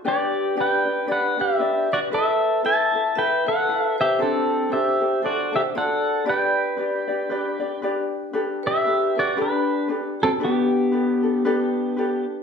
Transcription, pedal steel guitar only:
X:1
M:4/4
L:1/8
Q:"Swing" 1/4=116
K:G
V:1 name="Pedal steel guitar"
[Gd]2 [Bg]2 [Bf] [Ge]2 [Fd] | [Ae]2 [ea]2 [Bg] [Af]2 [Ge] | [CA]2 [Ge]2 [Fd] [Ge] [Af]2 | [Bg]6 z2 |
z [Ge]2 [Fd] [DB]2 z [CA] | [B,G]6- [B,G] z |]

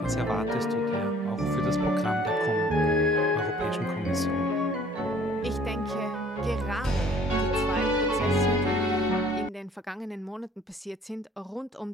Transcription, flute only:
X:1
M:3/4
L:1/8
Q:1/4=133
K:Gdor
V:1 name="Flute"
c' a b3 z | [K:F#m] d'3 f' a'2 | g'3 f' g ^b | c'3 b a2 |
g4 z2 | a6 | f6 |]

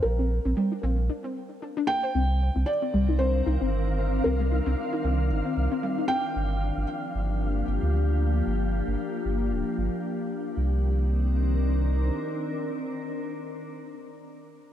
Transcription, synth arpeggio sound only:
X:1
M:4/4
L:1/16
Q:"Swing 16ths" 1/4=114
K:Cm
V:1 name="Synth arpeggio sound"
z C z C G, D C z D C z2 D D B, c | C z2 C z C G, E C z E C z2 C z | C G, E C z E C z2 C z C G, E C z | z16 |
z16 | z16 | z16 |]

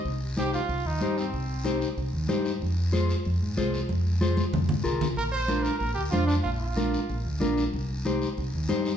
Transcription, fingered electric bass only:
X:1
M:4/4
L:1/8
Q:1/4=188
K:Cm
V:1 name="Fingered electric bass" clef=bass
C,,4 C,, E,, G,,2 | C,,4 C,, E,, G,,2 | F,,4 F,, A,, C,,2 | F,,4 F,, A,, C,,2 |
B,,,4 B,,, D,, F,,2 | B,,,4 B,,, D,, B,,,2 | C,,4 C,, E,, G,,2 |]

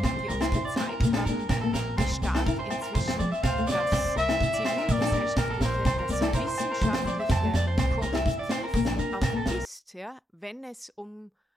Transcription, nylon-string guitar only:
X:1
M:4/4
L:1/16
Q:1/4=124
K:Cmix
V:1 name="Nylon-string guitar"
C2 C E E2 C2 B, D D2 z B,2 z | C2 C E E2 C2 z C C2 z A,2 z | C2 C E E2 C2 B, D D2 z4 | C2 C E E2 C2 A, C C2 z A,2 z |
C2 C E E2 C2 B, D D2 z B,2 z |]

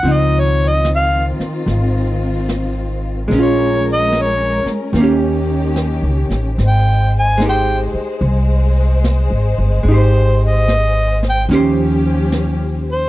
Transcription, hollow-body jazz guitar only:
X:1
M:4/4
L:1/8
Q:"Swing" 1/4=73
K:Ab
V:1 name="Hollow-body jazz guitar"
[F,CE]8 | [A,DF]4 [E,B,DG]4 | z2 [A,EGc]6 | [A,EGc]4 [E,DGc]4 |]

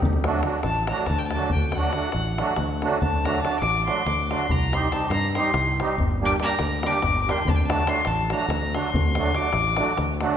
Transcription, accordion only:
X:1
M:7/8
L:1/8
Q:1/4=142
K:none
V:1 name="Accordion"
z [^F,A,D^F] [F,A,DF] z [F,A,DF] z [F,A,DF] | z [^F,A,D^F] [F,A,DF] z [F,A,DF] z [F,A,DF] | z [^F,A,D^F] [F,A,DF] z [F,A,DF] z [F,A,DF] | z [G,C_EG] [G,CEG] z [G,CEG] z [G,CEG] |
z [G,_B,DG] [G,B,DG] z [G,B,DG] z [G,B,DG] | z [^F,A,D^F] [F,A,DF] z [F,A,DF] z [F,A,DF] | z [^F,A,D^F] [F,A,DF] z [F,A,DF] z [F,A,DF] |]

